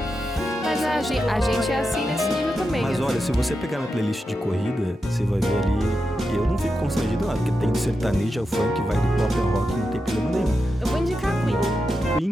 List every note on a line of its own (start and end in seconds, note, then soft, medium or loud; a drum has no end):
0.00 0.32 F1 medium
0.00 0.24 A#2 medium
0.00 0.25 D#3 medium
0.00 0.25 G#3 medium
0.00 0.25 C#4 medium
0.00 0.37 C#4 medium
0.00 0.37 G#4 medium
0.00 0.37 C5 medium
0.00 0.37 F5 loud
0.36 1.10 D#2 medium
0.36 0.63 D#3 medium
0.36 0.59 F#3 medium
0.36 0.59 A#3 soft
0.36 0.64 A#3 soft
0.36 0.60 C#4 soft
0.36 0.64 C#4 soft
0.36 0.60 F4 medium
0.36 0.62 F4 medium
0.36 0.64 F#4 soft
0.36 0.62 A#4 medium
0.36 0.62 C#5 medium
0.36 0.62 G#5 loud
0.36 kick soft
0.36 open hi-hat soft
0.49 snare soft
0.62 0.98 D#4 medium
0.62 0.98 A#4 medium
0.62 0.98 C#5 loud
0.62 0.98 F#5 loud
0.62 snare soft
0.75 1.03 D#3 medium
0.75 1.03 A#3 medium
0.75 1.03 C#4 medium
0.75 1.03 F#4 medium
0.75 snare medium
0.75 closed hi-hat medium
1.00 1.12 F#3 medium
1.00 1.12 A3 medium
1.00 1.13 C4 medium
1.00 1.15 C#4 medium
1.00 1.13 F#4 medium
1.00 1.14 F#4 medium
1.00 1.15 A#4 medium
1.00 1.15 F5 medium
1.00 open hi-hat soft
1.14 1.88 G#1 medium
1.14 1.41 G#2 soft
1.14 1.42 F#3 soft
1.14 1.42 A3 medium
1.14 1.27 C4 medium
1.14 1.42 C4 medium
1.14 1.27 F#4 medium
1.14 1.27 A4 medium
1.14 1.27 D#5 medium
1.14 kick soft
1.14 open hi-hat soft
1.39 1.89 A3 medium
1.39 1.89 D#4 medium
1.39 1.89 F#4 medium
1.39 1.89 C5 loud
1.39 kick medium
1.53 1.80 G#2 medium
1.53 1.80 F#3 medium
1.53 1.81 A3 medium
1.53 1.81 C4 medium
1.53 snare medium
1.53 closed hi-hat medium
1.91 2.52 C#2 medium
1.91 2.19 C#3 soft
1.91 2.19 F3 soft
1.91 2.20 C4 soft
1.91 2.16 D#4 medium
1.91 2.20 D#4 medium
1.91 2.17 G#4 medium
1.91 2.16 C5 medium
1.91 2.16 F5 loud
1.91 kick soft
1.91 open hi-hat medium
2.18 2.54 C4 medium
2.18 2.54 F4 medium
2.18 2.54 G#4 medium
2.18 2.54 D#5 loud
2.30 2.58 C#3 medium
2.30 2.58 F3 medium
2.30 2.58 C4 medium
2.30 2.59 D#4 medium
2.30 snare medium
2.30 closed hi-hat medium
2.55 2.68 C2 medium
2.55 3.06 F3 medium
2.55 3.06 G#3 medium
2.55 2.69 G#3 medium
2.55 3.07 C4 medium
2.55 2.69 D#4 medium
2.55 3.07 D#4 medium
2.55 2.69 F4 medium
2.55 2.69 C#5 medium
2.55 snare medium
2.55 open hi-hat soft
2.69 3.43 G#1 medium
2.69 2.96 C#3 medium
2.69 2.97 F3 medium
2.69 3.08 G#3 medium
2.69 2.97 C4 medium
2.69 3.08 D#4 medium
2.69 2.97 D#4 medium
2.69 3.08 F4 medium
2.69 3.09 C5 medium
2.69 kick soft
2.69 open hi-hat soft
3.08 3.35 C#3 medium
3.08 3.36 F3 medium
3.08 3.34 G#3 medium
3.08 3.36 C4 medium
3.08 3.34 D#4 medium
3.08 3.36 D#4 medium
3.08 3.35 F4 medium
3.08 3.35 C#5 medium
3.08 snare medium
3.08 closed hi-hat medium
3.34 3.46 F#3 medium
3.34 3.71 F#3 medium
3.34 3.47 A#3 medium
3.34 3.71 C4 medium
3.34 3.47 C4 medium
3.34 3.71 D#4 medium
3.34 3.47 D#4 medium
3.34 3.71 A#4 medium
3.34 kick medium
3.34 ride medium
3.48 3.74 C3 soft
3.48 3.75 F#3 soft
3.48 3.75 A#3 soft
3.48 3.75 D#4 soft
3.74 3.87 A#3 medium
3.74 3.87 D#4 medium
3.74 3.87 F#4 medium
3.74 3.87 C5 medium
3.87 4.14 C3 medium
3.87 4.14 F#3 medium
3.87 4.12 F#3 medium
3.87 4.14 A#3 medium
3.87 4.12 C4 medium
3.87 4.12 D#4 medium
3.87 4.15 D#4 medium
3.87 4.13 A#4 medium
4.13 4.90 F#3 medium
4.13 4.90 C4 medium
4.13 4.91 D#4 medium
4.13 4.90 A4 medium
4.26 4.53 F3 soft
4.26 4.53 A3 medium
4.26 4.53 D#4 medium
4.26 4.53 F#4 medium
4.51 4.63 F2 medium
4.51 4.63 F#3 medium
4.51 4.63 A3 medium
4.51 4.64 C4 soft
4.51 4.64 D#4 medium
4.64 4.91 F3 medium
4.64 4.92 A3 medium
4.64 4.92 D#4 medium
4.64 4.92 F#4 medium
5.03 5.63 A#1 medium
5.03 5.30 A#3 medium
5.03 5.31 C#4 medium
5.03 5.31 G#4 medium
5.03 5.31 C5 medium
5.03 kick soft
5.03 open hi-hat soft
5.41 6.02 G#3 soft
5.41 5.74 G#3 medium
5.41 5.69 A#3 medium
5.41 6.02 A#3 soft
5.41 6.02 C4 soft
5.41 5.69 C#4 medium
5.41 5.75 C#4 medium
5.41 6.02 C#4 soft
5.41 5.74 F4 medium
5.41 6.02 F4 medium
5.41 5.69 G#4 medium
5.41 5.74 A#4 loud
5.41 5.69 C5 medium
5.41 snare medium
5.41 closed hi-hat medium
5.67 muted upright bass stroke soft
5.67 kick medium
5.75 5.81 G4 medium
5.81 6.17 F1 loud
5.81 6.20 F3 medium
5.81 6.08 A#3 medium
5.81 6.19 C4 medium
5.81 6.19 C#4 medium
5.81 6.08 C#4 medium
5.81 6.20 G#4 medium
5.81 6.09 G#4 medium
5.81 6.09 C5 medium
5.81 kick soft
5.81 open hi-hat medium
6.18 6.55 E1 medium
6.18 6.57 G#3 medium
6.18 6.46 A#3 medium
6.18 6.59 C4 medium
6.18 6.47 C#4 medium
6.18 6.59 C#4 medium
6.18 6.59 F4 medium
6.18 6.47 G#4 medium
6.18 6.47 C5 medium
6.18 snare medium
6.18 closed hi-hat medium
6.45 kick medium
6.58 7.32 F1 medium
6.58 6.85 F3 soft
6.58 6.82 F3 medium
6.58 6.82 G#3 medium
6.58 6.85 B3 soft
6.58 6.82 B3 medium
6.58 6.82 D#4 medium
6.58 6.86 D#4 soft
6.58 6.86 G#4 soft
6.58 kick soft
6.58 open hi-hat medium
6.84 7.21 F3 medium
6.84 7.22 G#3 medium
6.84 7.23 B3 medium
6.84 7.23 C#4 medium
6.96 7.24 F3 soft
6.96 7.24 B3 medium
6.96 7.24 D#4 medium
6.96 7.24 G#4 medium
6.96 snare medium
6.96 closed hi-hat medium
7.22 8.00 F3 medium
7.22 8.01 G#3 medium
7.22 8.00 A#3 medium
7.22 8.00 D4 medium
7.22 open hi-hat soft
7.35 8.09 A#1 medium
7.35 7.63 A#2 medium
7.35 7.63 G#3 medium
7.35 7.64 D4 medium
7.35 7.64 F#4 medium
7.35 kick soft
7.35 open hi-hat soft
7.61 7.73 F#3 medium
7.61 7.73 G#3 medium
7.61 7.74 A#3 medium
7.61 7.74 D4 medium
7.61 7.74 F4 medium
7.74 8.01 A#2 medium
7.74 8.01 G#3 medium
7.74 8.02 D4 medium
7.74 8.02 F#4 medium
7.74 snare medium
7.74 closed hi-hat medium
8.00 8.12 F#3 medium
8.00 8.12 A#3 medium
8.00 8.13 C#4 medium
8.00 8.13 D#4 medium
8.00 8.13 F4 medium
8.00 open hi-hat soft
8.13 8.87 D#2 medium
8.13 8.40 D#3 soft
8.13 8.41 F#3 medium
8.13 8.41 C#4 medium
8.13 8.41 F4 medium
8.13 kick soft
8.13 open hi-hat medium
8.52 8.80 D#3 medium
8.52 8.88 F#3 medium
8.52 8.80 F#3 medium
8.52 8.89 C#4 loud
8.52 8.80 C#4 medium
8.52 8.88 F4 medium
8.52 8.80 F4 medium
8.52 8.89 A#4 loud
8.52 snare medium
8.52 closed hi-hat medium
8.91 9.65 A#1 loud
8.91 9.19 D#3 medium
8.91 9.30 F#3 medium
8.91 9.19 F#3 medium
8.91 9.30 C#4 medium
8.91 9.19 C#4 medium
8.91 9.30 F4 loud
8.91 9.20 F4 medium
8.91 9.31 G#4 loud
8.91 kick soft
8.91 open hi-hat soft
9.17 snare soft
9.30 9.57 D#3 medium
9.30 9.57 F#3 medium
9.30 9.67 F#3 medium
9.30 9.67 A#3 medium
9.30 9.67 C#4 medium
9.30 9.58 C#4 medium
9.30 9.67 F4 medium
9.30 9.58 F4 medium
9.30 snare medium
9.30 closed hi-hat medium
9.56 open hi-hat soft
9.68 10.42 C2 medium
9.68 9.96 C3 soft
9.68 10.08 D#3 medium
9.68 9.91 F#3 medium
9.68 9.96 F#3 soft
9.68 9.92 A#3 medium
9.68 10.08 A#3 medium
9.68 9.96 A#3 soft
9.68 9.92 C4 medium
9.68 10.08 C4 medium
9.68 9.92 D#4 medium
9.68 9.97 D#4 soft
9.68 10.08 F#4 medium
9.68 9.92 F#4 medium
9.68 kick soft
9.68 open hi-hat medium
10.07 10.35 C3 medium
10.07 10.35 F#3 medium
10.07 10.47 F#3 medium
10.07 10.35 A#3 medium
10.07 10.47 A#3 medium
10.07 10.47 C4 medium
10.07 10.35 D#4 medium
10.07 10.47 D#4 medium
10.07 snare medium
10.07 closed hi-hat medium
10.33 10.45 F#3 medium
10.33 10.45 A3 medium
10.33 10.45 B3 medium
10.33 10.45 C#4 medium
10.33 10.46 F#4 medium
10.33 open hi-hat soft
10.46 10.82 B1 medium
10.46 10.74 B2 soft
10.46 10.74 D#3 medium
10.46 10.74 A3 medium
10.46 10.75 C#4 medium
10.46 kick soft
10.46 open hi-hat soft
10.85 11.21 B1 medium
10.85 11.12 B2 medium
10.85 11.13 D#3 medium
10.85 10.96 F#3 medium
10.85 10.97 A3 medium
10.85 11.13 A3 medium
10.85 10.96 C#4 medium
10.85 11.13 C#4 medium
10.85 10.96 F4 medium
10.85 snare medium
10.85 closed hi-hat medium
11.11 11.17 D#3 medium
11.11 11.17 A3 medium
11.11 11.17 C#4 medium
11.11 11.17 F#4 medium
11.11 open hi-hat soft
11.23 11.97 A#1 medium
11.23 11.51 A#2 soft
11.23 11.52 D#3 soft
11.23 11.46 F3 medium
11.23 11.48 F3 medium
11.23 11.46 G#3 soft
11.23 11.52 G#3 soft
11.23 11.47 C4 soft
11.23 11.48 C4 medium
11.23 11.48 C#4 medium
11.23 11.47 C#4 soft
11.23 11.52 C#4 medium
11.23 11.47 D#4 medium
11.23 11.48 G#4 medium
11.23 kick soft
11.23 open hi-hat medium
11.50 11.98 G#3 medium
11.50 11.98 C#4 medium
11.50 11.98 F4 medium
11.50 11.98 A#4 loud
11.63 11.90 A#2 medium
11.63 11.90 D#3 medium
11.63 11.91 G#3 medium
11.63 11.91 C#4 medium
11.63 snare medium
11.63 closed hi-hat medium
11.88 12.00 F3 medium
11.88 12.00 G#3 medium
11.88 12.00 C4 medium
11.88 12.01 C#4 medium
11.88 12.01 F4 medium
11.88 snare medium
11.88 open hi-hat soft
12.01 12.19 F1 medium
12.01 12.19 A#2 medium
12.01 12.19 D#3 medium
12.01 12.19 G#3 loud
12.01 12.19 G#3 soft
12.01 12.19 C#4 loud
12.01 12.19 C#4 medium
12.01 12.19 F4 medium
12.01 12.19 C5 loud
12.01 kick soft
12.01 open hi-hat soft